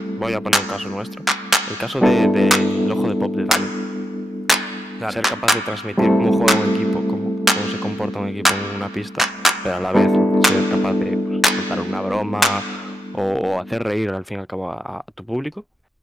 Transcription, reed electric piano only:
X:1
M:4/4
L:1/8
Q:"Swing 16ths" 1/4=121
K:Gmix
V:1 name="Reed electric piano"
[G,A,CEA]8 | [G,B,DEA]8- | [G,B,DEA]8 | [G,A,CEA]8- |
[G,A,CEA]8 | [G,B,DEA]8- | [G,B,DEA]8 |]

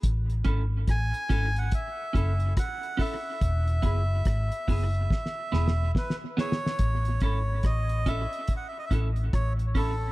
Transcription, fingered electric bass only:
X:1
M:4/4
L:1/16
Q:"Swing 16ths" 1/4=71
K:Alyd
V:1 name="Fingered electric bass" clef=bass
A,,,2 G,,,2 A,,, z G,,,2 z2 F,,,2 z4 | E,,,2 F,,,2 G,,, z F,,,2 z2 E,,,2 z4 | A,,,2 G,,,2 A,,,3 z3 A,,,2 A,,,4 |]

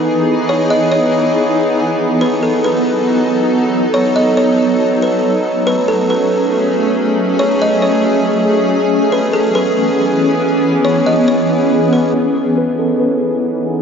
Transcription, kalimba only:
X:1
M:4/4
L:1/8
Q:1/4=139
K:F#dor
V:1 name="Kalimba"
z2 c d c4 | z2 B A B4 | z2 c d c3 B | z2 B A B4 |
z2 c d c4 | z2 B A B4 | z2 c d c3 B | z2 B A B4 |]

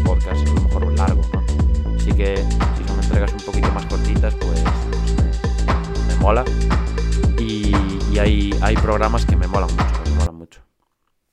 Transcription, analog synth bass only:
X:1
M:4/4
L:1/16
Q:"Swing 16ths" 1/4=117
K:Am
V:1 name="Analog synth bass" clef=bass
D,, z D,,3 D,,3 D,, z2 D,,3 A,,,2- | A,,, z A,,,3 A,,,3 A,,, z2 A,,,3 A,,,2- | A,,, z A,,,3 A,,,3 A,,, z2 A,,,3 A,,,2- | A,,, z A,,,3 A,,,3 A,,, z2 A,,,3 A,,,2- |
A,,, z A,,,3 A,,,3 E,, z2 A,,, z2 D,,2 |]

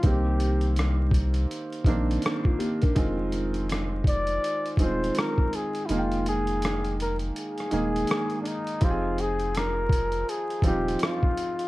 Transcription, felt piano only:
X:1
M:4/4
L:1/16
Q:"Swing 16ths" 1/4=82
K:Fdor
V:1 name="Felt piano"
[E,B,CG]6- [E,B,CG] z3 [E,B,CD]6 | [E,A,CF]6- [E,A,CF] z3 [E,A,CF]6 | [E,A,B,Fg]6- [E,A,B,Fg] z3 [E,A,B,A]6 | [F,CEGA]6- [F,CEGA] z3 [F,CEF]6 |]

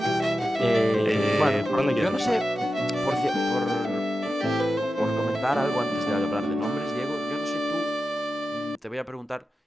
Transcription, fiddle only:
X:1
M:6/8
L:1/8
Q:3/8=110
K:Dmix
V:1 name="Fiddle"
g e f e d c | d2 e c2 d | f e f e d f | g2 g e2 d |
G B c c2 e | d4- d z | d6- | d6 |]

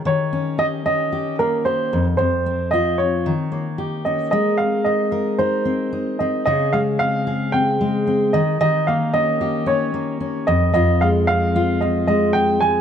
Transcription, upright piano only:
X:1
M:4/4
L:1/16
Q:"Swing 16ths" 1/4=112
K:Ab
V:1 name="Upright piano"
d4 e2 e4 B2 c3 z | c4 e2 d6 z2 e2 | e2 f2 e4 c6 e2 | e2 f2 f4 g6 e2 |
e2 f2 e4 d6 e2 | e2 f2 f4 e2 e2 g2 a2 |]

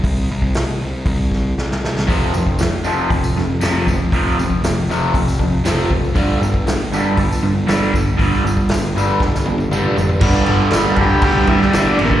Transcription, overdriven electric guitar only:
X:1
M:4/4
L:1/8
Q:1/4=118
K:Flyd
V:1 name="Overdriven electric guitar" clef=bass
z8 | [F,,C,F,] [F,,C,] [F,,C,] [F,,C,F,] [F,,C,] [F,,C,] [F,,C,F,] [F,,C,] | [F,,C,F,] [F,,C,] [F,,C,] [F,,C,F,] [F,,C,] [F,,C,] [F,,C,F,] [F,,C,] | [G,,D,G,] [G,,D,] [G,,D,] [G,,D,G,] [G,,D,] [G,,D,] [G,,D,G,] [G,,D,] |
[G,,D,G,] [G,,D,] [G,,D,] [G,,D,G,] [G,,D,] [G,,D,] [G,,D,G,] [G,,D,] | [G,,D,G,] [G,,D,G,] [G,,D,G,] [G,,D,G,] [G,,D,G,] [G,,D,G,] [G,,D,G,] [G,,D,G,] |]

